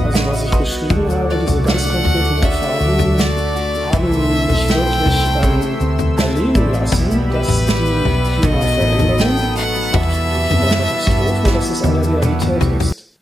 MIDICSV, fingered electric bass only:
0, 0, Header, 1, 2, 480
1, 0, Start_track
1, 0, Key_signature, 1, "minor"
1, 0, Tempo, 759494
1, 570, Time_signature, 4, 2, 24, 8
1, 2486, Tempo, 750939
1, 6806, Tempo, 766284
1, 8204, End_track
2, 0, Start_track
2, 0, Title_t, "Fingered electric bass"
2, 0, Program_c, 0, 33
2, 0, Note_on_c, 0, 33, 81
2, 330, Note_off_c, 0, 33, 0
2, 330, Note_on_c, 0, 36, 82
2, 554, Note_off_c, 0, 36, 0
2, 571, Note_on_c, 0, 38, 91
2, 906, Note_off_c, 0, 38, 0
2, 931, Note_on_c, 0, 36, 83
2, 1267, Note_off_c, 0, 36, 0
2, 1293, Note_on_c, 0, 38, 90
2, 1627, Note_off_c, 0, 38, 0
2, 1771, Note_on_c, 0, 38, 85
2, 2461, Note_off_c, 0, 38, 0
2, 2484, Note_on_c, 0, 36, 96
2, 2819, Note_off_c, 0, 36, 0
2, 2844, Note_on_c, 0, 35, 78
2, 3178, Note_off_c, 0, 35, 0
2, 3204, Note_on_c, 0, 36, 94
2, 3538, Note_off_c, 0, 36, 0
2, 3681, Note_on_c, 0, 38, 83
2, 4132, Note_off_c, 0, 38, 0
2, 4159, Note_on_c, 0, 33, 92
2, 4380, Note_off_c, 0, 33, 0
2, 4394, Note_on_c, 0, 35, 106
2, 4729, Note_off_c, 0, 35, 0
2, 4751, Note_on_c, 0, 33, 86
2, 5090, Note_off_c, 0, 33, 0
2, 5115, Note_on_c, 0, 35, 95
2, 5340, Note_off_c, 0, 35, 0
2, 5360, Note_on_c, 0, 35, 113
2, 5583, Note_off_c, 0, 35, 0
2, 5599, Note_on_c, 0, 33, 92
2, 6297, Note_off_c, 0, 33, 0
2, 6325, Note_on_c, 0, 40, 104
2, 6660, Note_off_c, 0, 40, 0
2, 6685, Note_on_c, 0, 42, 79
2, 6907, Note_off_c, 0, 42, 0
2, 7044, Note_on_c, 0, 43, 82
2, 7376, Note_off_c, 0, 43, 0
2, 7522, Note_on_c, 0, 40, 87
2, 7980, Note_off_c, 0, 40, 0
2, 8005, Note_on_c, 0, 36, 78
2, 8204, Note_off_c, 0, 36, 0
2, 8204, End_track
0, 0, End_of_file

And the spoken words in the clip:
Also was ich beschrieben habe, diese ganz konkreten Erfahrungen haben mich wirklich ähm, erleben lassen, dass die Klimaveränderung, auch die Klimakatastrophe, dass es eine Realität ist.